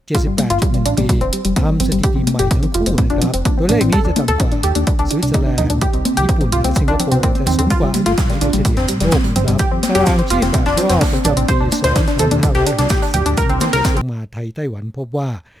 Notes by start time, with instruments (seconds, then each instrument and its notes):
0.15 synth pluck F4, kick, closed hi-hat
0.27 analog synth bass G1, synth pluck G3
0.38 synth pluck G3, closed hi-hat, high conga
0.50 analog synth bass G1, synth pluck F4, closed hi-hat
0.62 synth pluck G3, kick, closed hi-hat
0.74 synth pluck G3, closed hi-hat
0.85 analog synth bass A1, synth pluck D4, closed hi-hat
0.97 analog synth bass A1, synth pluck G3, closed hi-hat, high conga
1.09 synth pluck G3, kick, closed hi-hat
1.21 analog synth bass F1, synth pluck C4, closed hi-hat
1.33 synth pluck G3, closed hi-hat
1.45 analog synth bass F1, synth pluck G3, closed hi-hat
1.56 synth pluck C4, kick, closed hi-hat, high conga
1.68 synth pluck G3
1.80 analog synth bass G1, synth pluck C4, closed hi-hat, low conga
1.92 analog synth bass G1, synth pluck G3, closed hi-hat
2.03 synth pluck G4, kick, closed hi-hat
2.16 analog synth bass F2, synth pluck C4
2.27 synth pluck C4, closed hi-hat, high conga
2.39 analog synth bass F1, synth pluck G4, closed hi-hat
2.51 synth pluck C4, kick, closed hi-hat
2.63 synth pluck C4, closed hi-hat, low conga
2.74 analog synth bass F1, synth pluck F4, closed hi-hat
2.86 analog synth bass F1, synth pluck C4, closed hi-hat, high conga
2.98 synth pluck C4, kick, closed hi-hat
3.10 analog synth bass F1, synth pluck D4, closed hi-hat
3.22 synth pluck C4, closed hi-hat, low conga
3.34 analog synth bass F1, synth pluck C4, closed hi-hat
3.45 synth pluck D4, kick, closed hi-hat, high conga
3.57 synth pluck C4
3.69 analog synth bass A1, synth pluck D4, closed hi-hat, low conga
3.81 analog synth bass A1, synth pluck C4, closed hi-hat
3.92 synth pluck A4, kick, closed hi-hat
4.05 analog synth bass D2, synth pluck D4
4.16 synth pluck D4, closed hi-hat, high conga
4.28 analog synth bass D2, synth pluck A4, closed hi-hat
4.40 synth pluck D4, kick, closed hi-hat
4.52 synth pluck D4, closed hi-hat
4.63 analog synth bass D#2, synth pluck G4, closed hi-hat
4.75 analog synth bass D#2, synth pluck D4, closed hi-hat, high conga
4.87 synth pluck D4, kick, closed hi-hat
4.99 analog synth bass C2, synth pluck D4, closed hi-hat
5.11 synth pluck D4, closed hi-hat
5.23 analog synth bass C2, synth pluck D4, closed hi-hat
5.34 synth pluck D#4, kick, closed hi-hat, high conga
5.46 synth pluck D4
5.58 analog synth bass D2, synth pluck D#4, closed hi-hat, low conga
5.70 analog synth bass D2, synth pluck D4, closed hi-hat
5.81 synth pluck G4, kick, closed hi-hat
5.93 analog synth bass C2, synth pluck C4, closed hi-hat
6.05 synth pluck C4, closed hi-hat, high conga
6.17 analog synth bass C2, synth pluck G4, closed hi-hat
6.29 synth pluck C4, kick, closed hi-hat
6.41 synth pluck C4, closed hi-hat, low conga
6.52 analog synth bass C2, synth pluck F4, closed hi-hat
6.64 analog synth bass C2, synth pluck C4, closed hi-hat, high conga
6.76 synth pluck C4, kick, closed hi-hat
6.88 analog synth bass C2, synth pluck D4, closed hi-hat
6.99 synth pluck C4, closed hi-hat, low conga
7.12 analog synth bass C2, synth pluck C4, closed hi-hat
7.23 synth pluck C4, kick, closed hi-hat, high conga
7.35 synth pluck C4, closed hi-hat
7.46 analog synth bass D#2, synth pluck C4, closed hi-hat, low conga
7.59 analog synth bass D#2, synth pluck C4, closed hi-hat
7.70 synth pluck F4, kick, closed hi-hat, shaker
7.82 analog synth bass G1, synth pluck G3
7.94 synth pluck G3, closed hi-hat, high conga, shaker
8.06 analog synth bass G1, synth pluck F4, snare, closed hi-hat
8.18 synth pluck G3, kick, snare, closed hi-hat, shaker
8.30 synth pluck G3, snare, closed hi-hat
8.41 analog synth bass A1, synth pluck D4, closed hi-hat, shaker
8.53 analog synth bass A1, synth pluck G3, closed hi-hat, high conga
8.65 synth pluck G3, kick, closed hi-hat, shaker
8.77 analog synth bass F1, synth pluck C4, snare, closed hi-hat
8.88 synth pluck G3, closed hi-hat, shaker
9.00 analog synth bass F1, synth pluck G3, snare, closed hi-hat
9.11 synth pluck C4, kick, snare, closed hi-hat, high conga, shaker
9.24 synth pluck G3, closed hi-hat
9.36 analog synth bass G1, synth pluck C4, closed hi-hat, low conga, shaker
9.48 analog synth bass G1, synth pluck G3, closed hi-hat
9.59 synth pluck G4, kick, closed hi-hat, shaker
9.71 analog synth bass F2, synth pluck C4
9.82 synth pluck C4, snare, closed hi-hat, high conga, shaker
9.95 analog synth bass F1, synth pluck G4, snare, closed hi-hat
10.06 synth pluck C4, kick, snare, closed hi-hat, shaker
10.18 synth pluck C4, closed hi-hat, low conga
10.30 analog synth bass F1, synth pluck F4, closed hi-hat, shaker
10.42 analog synth bass F1, synth pluck C4, snare, closed hi-hat, high conga
10.54 synth pluck C4, kick, closed hi-hat, shaker
10.66 analog synth bass F1, synth pluck D4, snare, closed hi-hat
10.77 synth pluck C4, closed hi-hat, low conga, shaker
10.89 analog synth bass F1, synth pluck C4, snare, closed hi-hat
11.01 synth pluck D4, kick, snare, closed hi-hat, open hi-hat, high conga
11.13 synth pluck C4, closed hi-hat
11.24 analog synth bass A1, synth pluck D4, closed hi-hat, low conga, shaker
11.37 analog synth bass A1, synth pluck C4, closed hi-hat
11.48 synth pluck C5, kick, closed hi-hat, shaker
11.60 analog synth bass D2, synth pluck D4
11.72 synth pluck D4, closed hi-hat, high conga, shaker
11.84 analog synth bass D2, synth pluck C5, snare, closed hi-hat
11.96 synth pluck D4, kick, snare, closed hi-hat, shaker
12.08 synth pluck D4, snare, closed hi-hat
12.19 analog synth bass D#2, synth pluck A4, closed hi-hat, shaker
12.31 analog synth bass D#2, synth pluck D4, closed hi-hat, high conga
12.43 synth pluck D4, kick, closed hi-hat, shaker
12.54 analog synth bass C2, synth pluck G4, snare, closed hi-hat
12.67 synth pluck D4, closed hi-hat, shaker
12.79 analog synth bass C2, synth pluck D4, snare, closed hi-hat
12.89 synth pluck G4, kick, snare, closed hi-hat, high conga, shaker
13.02 synth pluck D4, closed hi-hat
13.14 analog synth bass D2, synth pluck G4, closed hi-hat, low conga, shaker
13.26 analog synth bass D2, synth pluck D4, closed hi-hat
13.37 synth pluck A#4, kick, closed hi-hat, shaker
13.49 analog synth bass C2, synth pluck C4, closed hi-hat
13.60 synth pluck C4, snare, closed hi-hat, high conga, shaker
13.73 analog synth bass C2, synth pluck A#4, snare, closed hi-hat
13.84 synth pluck C4, kick, snare, closed hi-hat, shaker
13.97 synth pluck C4, closed hi-hat, low conga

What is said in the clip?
78.1 ปี ทำสถิติใหม่ทั้งคู่นะครับ ตัวเลขนี้จะต่ำกว่าสวิตเซอร์แลนด์ญี่ปุ่น และสิงคโปร์ แต่สูงกว่าอายุขัยโดยเฉลี่ยของโลกนะครับ ตารางชีพแบบย่อประจำปี 2563 ของกระทรวงมหาดไทยไต้หวันพบว่า